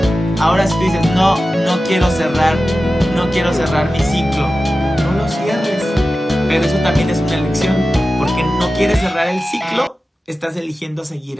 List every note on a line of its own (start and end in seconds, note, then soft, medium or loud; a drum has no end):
0.02 1.31 A1 medium
0.02 0.36 A2 medium
0.02 0.33 E3 medium
0.02 0.35 A3 medium
0.02 0.35 C#4 medium
0.02 0.37 E4 medium
0.02 kick loud
0.02 closed hi-hat medium
0.35 0.52 E3 medium
0.35 0.53 A3 medium
0.35 0.52 C#4 medium
0.35 0.50 E4 medium
0.35 closed hi-hat medium
0.52 0.87 A3 soft
0.52 0.85 C#4 soft
0.52 0.83 E4 soft
0.70 2.67 E3 medium
0.70 0.87 B5 medium
0.70 closed hi-hat medium
0.84 1.02 A3 soft
0.84 1.02 C#4 soft
0.84 1.02 E4 medium
0.84 1.04 G#5 medium
1.02 1.35 A2 medium
1.02 1.34 E3 medium
1.02 1.35 A3 medium
1.02 1.36 C#4 medium
1.02 1.36 E4 medium
1.02 1.19 F#5 medium
1.02 snare loud
1.02 closed hi-hat medium
1.21 1.38 G#5 medium
1.35 1.52 E3 medium
1.35 1.52 A3 medium
1.35 1.52 C#4 medium
1.35 1.50 E4 medium
1.35 1.53 F#5 medium
1.35 closed hi-hat medium
1.52 1.86 A3 soft
1.52 1.85 C#4 soft
1.52 1.83 E4 soft
1.52 1.70 C#5 medium
1.69 2.02 A3 medium
1.69 3.63 B4 loud
1.69 closed hi-hat medium
1.85 2.01 A3 soft
1.85 2.02 C#4 medium
1.85 2.01 E4 medium
2.00 2.17 E1 medium
2.00 2.34 E2 medium
2.00 2.34 B2 medium
2.00 2.33 F#3 medium
2.00 2.34 G#3 medium
2.00 2.35 B3 medium
2.00 2.35 E4 medium
2.00 kick loud
2.00 closed hi-hat medium
2.34 2.96 E1 medium
2.34 3.99 B2 medium
2.34 2.51 F#3 medium
2.34 2.51 G#3 medium
2.34 2.48 E4 medium
2.34 closed hi-hat medium
2.49 2.84 F#3 soft
2.49 2.84 G#3 soft
2.49 2.83 B3 medium
2.49 2.82 E4 medium
2.68 3.99 F#3 medium
2.68 closed hi-hat medium
2.83 2.99 F#3 medium
2.83 3.00 G#3 medium
2.83 3.00 B3 medium
2.83 3.00 E4 medium
3.00 3.62 B1 medium
3.00 3.33 E2 medium
3.00 3.33 B2 medium
3.00 3.32 F#3 medium
3.00 3.33 G#3 medium
3.00 3.33 B3 medium
3.00 3.34 E4 medium
3.00 kick medium
3.00 snare loud
3.00 closed hi-hat medium
3.33 3.49 F#3 medium
3.33 3.50 G#3 medium
3.33 3.49 B3 medium
3.33 3.48 E4 medium
3.33 closed hi-hat medium
3.50 3.84 F#3 soft
3.50 3.83 G#3 soft
3.50 3.82 B3 medium
3.50 3.81 E4 medium
3.66 3.97 E1 medium
3.66 3.99 G#3 medium
3.66 closed hi-hat medium
3.82 3.98 F#3 soft
3.82 3.98 G#3 soft
3.82 3.99 B3 soft
3.82 3.99 E4 medium
3.98 5.27 C#2 medium
3.98 4.31 C#3 medium
3.98 4.29 E3 medium
3.98 4.31 G#3 medium
3.98 4.32 C#4 medium
3.98 4.33 E4 medium
3.98 5.02 G5 loud
3.98 kick loud
3.98 closed hi-hat medium
4.30 4.47 E3 medium
4.30 4.48 G#3 medium
4.30 4.48 C#4 medium
4.30 4.46 E4 medium
4.30 closed hi-hat medium
4.47 4.82 G#3 soft
4.47 4.81 C#4 soft
4.47 4.79 E4 medium
4.65 5.97 E3 medium
4.65 closed hi-hat medium
4.81 4.97 G#3 medium
4.81 4.98 C#4 medium
4.81 4.97 E4 medium
4.97 5.30 C#3 medium
4.97 5.28 E3 medium
4.97 5.30 G#3 medium
4.97 5.31 C#4 loud
4.97 5.31 E4 loud
4.97 snare loud
4.97 closed hi-hat medium
5.02 5.44 F5 loud
5.30 5.46 E3 medium
5.30 5.47 G#3 medium
5.30 5.48 C#4 medium
5.30 5.45 E4 medium
5.30 closed hi-hat medium
5.47 5.81 G#3 soft
5.47 5.78 E4 soft
5.47 5.80 D5 medium
5.64 5.97 G#3 medium
5.64 closed hi-hat medium
5.79 5.97 G#3 soft
5.79 5.97 C#4 medium
5.79 5.96 E4 medium
5.79 6.13 B4 medium
5.96 6.12 D2 medium
5.96 6.27 D3 medium
5.96 6.28 A3 medium
5.96 6.29 D4 medium
5.96 6.30 F#4 medium
5.96 kick loud
5.96 closed hi-hat medium
6.15 6.62 B4 medium
6.28 6.92 D2 medium
6.28 6.45 D3 medium
6.28 6.46 A3 medium
6.28 6.44 D4 medium
6.28 6.43 F#4 medium
6.28 closed hi-hat medium
6.44 6.79 A3 soft
6.44 6.78 D4 soft
6.44 6.77 F#4 medium
6.63 7.95 D3 medium
6.63 6.95 D5 loud
6.63 closed hi-hat medium
6.78 6.95 A3 soft
6.78 6.95 D4 medium
6.78 6.95 F#4 medium
6.95 7.58 A1 medium
6.95 7.26 D3 medium
6.95 7.27 A3 medium
6.95 7.29 D4 medium
6.95 7.29 F#4 medium
6.95 kick medium
6.95 snare loud
6.95 closed hi-hat medium
7.27 7.44 D3 medium
7.27 7.45 A3 medium
7.27 7.44 D4 medium
7.27 7.42 F#4 medium
7.27 closed hi-hat medium
7.43 7.79 A3 soft
7.43 7.77 D4 soft
7.43 7.75 F#4 medium
7.61 7.93 C2 medium
7.61 7.95 A3 medium
7.61 7.94 E5 loud
7.61 closed hi-hat medium
7.76 7.95 A3 soft
7.76 7.95 D4 medium
7.76 7.94 F#4 medium
7.94 8.90 B1 loud
7.94 8.27 B2 medium
7.94 8.25 F#3 medium
7.94 8.26 B3 medium
7.94 8.27 D#4 medium
7.94 8.28 F#4 medium
7.94 8.29 G#5 medium
7.94 kick loud
7.94 closed hi-hat loud
8.26 8.43 F#3 medium
8.26 8.44 B3 medium
8.26 8.44 D#4 medium
8.26 8.42 F#4 medium
8.26 9.25 B5 loud
8.26 closed hi-hat medium
8.43 8.77 B3 soft
8.43 8.76 D#4 soft
8.43 8.75 F#4 medium
8.61 8.95 F#3 medium
8.61 8.92 D#5 medium
8.61 closed hi-hat medium
8.76 8.95 B3 soft
8.76 8.94 D#4 medium
8.76 8.93 F#4 medium
8.94 9.60 F#5 loud
8.94 kick loud
8.94 crash loud
9.29 9.60 G#5 loud
9.61 9.87 E5 loud
9.61 9.87 G#5 loud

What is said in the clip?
Ahora si tú dices, no, no quiero cerrar, no quiero cerrar mi ciclo, no lo cierres. Pero eso también es una elección, porque no quieres cerrar el ciclo, estás eligiendo seguir